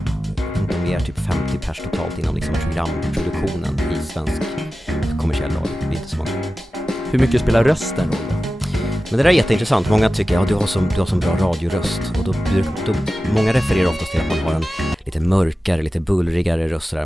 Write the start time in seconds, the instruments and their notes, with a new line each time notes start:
0.07 slap bass G#1, kick, closed hi-hat, muted conga, low conga
0.24 closed hi-hat
0.37 clean electric guitar C4 F#4 A#4 D#5, kick, closed hi-hat
0.55 slap bass G#1, closed hi-hat, high conga
0.68 clean electric guitar C4 F#4 A#4 D#5, snare, muted conga
0.85 slap bass F#1, closed hi-hat, high conga
0.99 muted clean electric guitar stroke, kick, closed hi-hat, low conga
1.17 slap bass G#1, muted clean electric guitar stroke, closed hi-hat
1.30 slap bass C2, clean electric guitar C4 F#4 A#4 D#5, closed hi-hat, muted conga
1.48 closed hi-hat
1.60 muted clean electric guitar stroke, closed hi-hat, muted conga
1.78 clean electric guitar C4 F#4 A#4 D#5, closed hi-hat
1.92 clean electric guitar C4 F#4 A#4 D#5, snare, muted conga
2.10 closed hi-hat, high conga
2.24 slap bass G#1, muted clean electric guitar stroke, kick, closed hi-hat, muted conga
2.40 slap bass D2, clean electric guitar C4 F#4 A#4 D#5, closed hi-hat, low conga
2.53 slap bass D#2, horn section A#3 C#4 G4 C#5, clean electric guitar A#3, kick, closed hi-hat, tambourine, low conga
2.72 muted clean electric guitar stroke, closed hi-hat
2.85 clean electric guitar G3 C#4 F4 G4 D#5, closed hi-hat, tambourine
3.02 slap bass C#2, snare, closed hi-hat, high conga
3.17 clean electric guitar C#4 F4 G4 D#5, snare, tambourine
3.33 slap bass D#2, closed hi-hat, high conga
3.46 clean electric guitar G3, muted clean electric guitar stroke, closed hi-hat, tambourine, low conga
3.64 slap bass C#2, muted clean electric guitar stroke, closed hi-hat
3.78 slap bass D#2, clean electric guitar F#3 C#4 F4 G4 D#5, kick, closed hi-hat, tambourine
3.95 closed hi-hat
4.08 muted clean electric guitar stroke, closed hi-hat, tambourine, muted conga
4.27 slap bass D#2, clean electric guitar G3 C#4 F4 G4 D#5, kick, closed hi-hat
4.40 clean electric guitar G3 C#4 F4 G4 D#5, snare, tambourine, muted conga
4.57 slap bass D#3, muted clean electric guitar stroke, closed hi-hat, high conga
4.71 muted clean electric guitar stroke, open hi-hat, tambourine
4.87 slap bass D2, clean electric guitar F#3 C#4 F4 G4 D#5, closed hi-hat, low conga
5.03 slap bass D#2, clean electric guitar A#3, kick, closed hi-hat, tambourine, muted conga, low conga
5.20 muted clean electric guitar stroke, closed hi-hat
5.32 clean electric guitar G3 C#4 F4 G4 D#5, kick, closed hi-hat, tambourine, muted conga
5.50 slap bass D#2, snare, closed hi-hat, high conga
5.64 clean electric guitar C#4 F4 G4 D#5, snare, tambourine, muted conga
5.80 slap bass C#2, closed hi-hat, high conga
5.95 clean electric guitar G3, muted clean electric guitar stroke, closed hi-hat, tambourine, muted conga, low conga
6.12 slap bass D#2, muted clean electric guitar stroke, closed hi-hat
6.25 slap bass G2, clean electric guitar F#3 C#4 F4 G4 D#5, closed hi-hat, tambourine
6.43 closed hi-hat
6.56 muted clean electric guitar stroke, closed hi-hat, tambourine, muted conga
6.73 clean electric guitar G3 C#4 F4 G4 D#5, closed hi-hat
6.88 clean electric guitar C#4 F4 G4 D#5, snare, tambourine, muted conga
7.05 closed hi-hat, high conga
7.19 slap bass D#2, clean electric guitar A#3, muted clean electric guitar stroke, kick, open hi-hat, tambourine
7.35 slap bass G1, clean electric guitar C#4 F4 G4 D#5, closed hi-hat, low conga
7.50 slap bass G#1, horn section F#3 C4 D#4 C5, clean electric guitar G#3, kick, closed hi-hat, tambourine, muted conga, low conga
7.68 muted clean electric guitar stroke, closed hi-hat
7.80 clean electric guitar F#3 C4 F#4 A#4 D#5, closed hi-hat
7.98 slap bass F#1, closed hi-hat, high conga
8.11 clean electric guitar C4 F#4 A#4 D#5, snare, tambourine, muted conga
8.29 slap bass G#1, closed hi-hat, high conga
8.43 clean electric guitar G#3, muted clean electric guitar stroke, closed hi-hat, tambourine, muted conga, low conga
8.61 slap bass F#1, muted clean electric guitar stroke, closed hi-hat
8.73 slap bass G#1, clean electric guitar F#3 C4 F#4 A#4 D#5, kick, closed hi-hat, tambourine, muted conga
8.92 closed hi-hat
9.04 muted clean electric guitar stroke, closed hi-hat, tambourine, muted conga
9.23 slap bass G#1, clean electric guitar G#3 C4 F#4 A#4 D#5, kick, closed hi-hat
9.36 clean electric guitar G#3 C4 F#4 A#4 D#5, snare, tambourine
9.53 slap bass G#2, muted clean electric guitar stroke, closed hi-hat, high conga
9.67 muted clean electric guitar stroke, open hi-hat, tambourine, muted conga
9.83 slap bass G1, clean electric guitar F#3 A#4 D#5, closed hi-hat, low conga
9.87 clean electric guitar C4 F#4
9.98 slap bass G#1, clean electric guitar G#3, kick, closed hi-hat, tambourine, muted conga, low conga
10.16 muted clean electric guitar stroke, closed hi-hat
10.28 clean electric guitar G#3 C4 F#4 A#4 D#5, kick, closed hi-hat, tambourine, muted conga
10.46 slap bass G#1, snare, closed hi-hat, high conga
10.60 clean electric guitar C4 F#4 A#4 D#5, snare, tambourine
10.77 slap bass F#1, closed hi-hat, high conga
10.90 clean electric guitar G#3, muted clean electric guitar stroke, kick, closed hi-hat, tambourine, muted conga, low conga
11.08 slap bass G#1, muted clean electric guitar stroke, closed hi-hat
11.22 slap bass C2, clean electric guitar F#3 C4 F#4 A#4 D#5, closed hi-hat, tambourine
11.39 closed hi-hat
11.53 muted clean electric guitar stroke, closed hi-hat, tambourine
11.70 clean electric guitar G#3 C4 F#4 A#4 D#5, closed hi-hat
11.83 slap bass G#1, clean electric guitar C4 F#4 A#4 D#5, snare, tambourine
12.00 slap bass A#1, closed hi-hat, high conga
12.14 clean electric guitar A#3, muted clean electric guitar stroke, kick, closed hi-hat, tambourine, muted conga
12.31 slap bass G#1, clean electric guitar C4 F#4 A#4 D#5, closed hi-hat, low conga
12.44 slap bass D#2, horn section A#3 C#4 G4 C#5, clean electric guitar A#3, kick, closed hi-hat, tambourine, muted conga, low conga
12.63 muted clean electric guitar stroke, closed hi-hat
12.76 clean electric guitar G3 C#4 F4 G4 D#5, closed hi-hat
12.94 slap bass C#2, snare, closed hi-hat, high conga
13.06 clean electric guitar C#4 F4 G4 D#5, lead electric guitar A#4, snare, tambourine
13.24 slap bass D#2, closed hi-hat, high conga
13.37 clean electric guitar G3, lead electric guitar C#5, muted clean electric guitar stroke, closed hi-hat, tambourine, muted conga, low conga
13.55 slap bass C#2, muted clean electric guitar stroke, closed hi-hat
13.69 slap bass D#2, clean electric guitar F#3 C#4 F4 G4 D#5, kick, closed hi-hat, muted conga
13.85 closed hi-hat
13.99 muted clean electric guitar stroke, closed hi-hat, tambourine, muted conga
14.17 slap bass D#2, clean electric guitar G3 C#4 F4 G4 D#5, kick, closed hi-hat
14.30 clean electric guitar G3 C#4 F4 G4 D#5, lead electric guitar D#5, snare, tambourine
14.47 slap bass D#3, muted clean electric guitar stroke, closed hi-hat, high conga
14.62 lead electric guitar C#5, muted clean electric guitar stroke, open hi-hat, tambourine
14.78 slap bass D2, clean electric guitar F#3 C#4 F4 G4 D#5, closed hi-hat, low conga